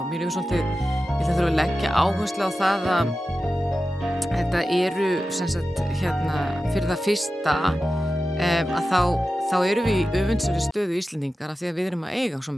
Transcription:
Already playing: A#3 C#4 F4 G4 A#4 A#5
0.35 G#5
0.50 G#1 F#3 C4 D#4 F#4 G#4 A#4 C5 C6
0.80 C2 F#5
1.08 C#2 D#4 F4 G#4 A#4 C#5 F5 C#6
1.37 D#4 F4 G#4 A#4
1.67 G#3 C#4 F4 A#4
1.95 F2 D#4 F4 G#4 C#5
2.83 G#3 C#4 F4 A#4 D#5, muted fingered electric bass stroke
3.00 A#2
3.13 F#5
3.28 F1
3.42 F#1 C#4 D#4 G#4 A#4 F5 A#5
3.71 C#4 D#4 G#4 C#5 D#5
4.01 F#3 C#4 D#4 A#4 F5
4.30 A#1 C#4 D#4 G#4 A#4
4.61 F#5
4.90 A#5
5.17 F#3 C#4 D#4 A#4
5.48 F1
5.76 F#1 C#4 D#4 G#4 A#4 G#5
6.05 C#4 D#4 G#4 A#4 F#5
6.34 F#3 C#4 D#4 A#4 F5
6.64 A#1 C#4 D#4 G#4 A#4 D#5
6.95 C#5
7.22 G#4 G#5
7.51 F#3 C#4 D#4 A#4, muted fingered electric bass stroke
7.67 D#2
7.80 D#2 C#4 F4 G4 A#4 D#5 G5
8.38 C#4 F4 G4 C5
8.68 A#3 C#4 G4 A#4 G5
8.96 A#1 C#4 F4 G4 C#5
9.26 A#4 G5 A#5
9.56 A#5
9.84 G#1 F#3 C4 D#4 F#4 G#4 A#4 D#5 G#5
10.14 C2
10.42 C#2 D#4 F4 G#4 A#4 F5 A#5

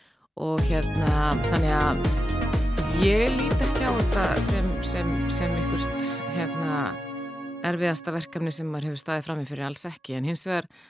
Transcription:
0.58 G#3 A#3 C4 D#4 G#4 G#5, kick, snare, mid tom, shaker
0.71 shaker
0.83 G#1, open hi-hat, shaker
0.95 G#1, shaker
1.07 kick, snare, shaker
1.19 shaker
1.31 G#1 A#3 F4 F5, mid tom, open hi-hat, shaker
1.44 G#1 A#4, shaker
1.56 F4 A#4, kick, snare, shaker
1.68 C4, open hi-hat, shaker
1.80 F1 A#4, open hi-hat, shaker
1.93 F1, shaker
2.05 D#4 F4 D#5, kick, snare, mid tom, shaker
2.17 A#3, shaker
2.29 F1, open hi-hat, shaker
2.41 F1 A#3, shaker
2.53 D#3 A#3 D#4 F#4 A#4, kick, snare, shaker
2.66 shaker
2.78 D#1 D#4 D#5, snare, mid tom, open hi-hat, shaker
2.90 D#1, shaker
3.02 kick, snare, shaker
3.14 shaker
3.27 D#1 A#3, snare, open hi-hat, shaker
3.39 D#1 A#4, shaker
3.51 A#3 C#4 F4 A#4, kick, snare, mid tom, shaker
3.63 C#4, snare, shaker
3.75 A#1 A#4, snare, open hi-hat, shaker
3.88 A#1, snare, shaker
4.00 F4, kick, snare, shaker
4.12 A#3, snare, shaker
4.24 A#1, snare, mid tom, open hi-hat, shaker
4.36 A#1 A#3, snare, shaker
4.48 A#1 A#2 A#3 C#4 F4 C#5, kick, open hi-hat

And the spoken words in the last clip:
Og hérna þannig að ég líti ekki á þetta sem, sem, sem ykkurst hérna erfiðasta verkefni sem maður hefur staðið fram með fyrir alls ekki. En hins vegar